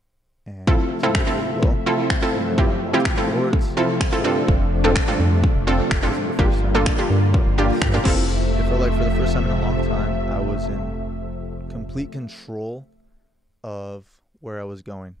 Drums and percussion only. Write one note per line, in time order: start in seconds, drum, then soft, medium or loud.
0.67 kick loud
1.15 finger snap loud
1.15 kick loud
1.63 kick loud
2.10 finger snap loud
2.10 kick loud
2.58 kick loud
3.05 finger snap loud
3.05 kick loud
3.53 kick loud
4.01 finger snap loud
4.01 kick loud
4.48 kick loud
4.96 finger snap loud
4.96 kick loud
5.44 kick loud
5.91 finger snap loud
5.91 kick loud
6.39 kick loud
6.86 finger snap loud
6.86 kick loud
7.34 kick loud
7.82 finger snap loud
7.82 kick loud
8.05 kick loud
8.05 crash medium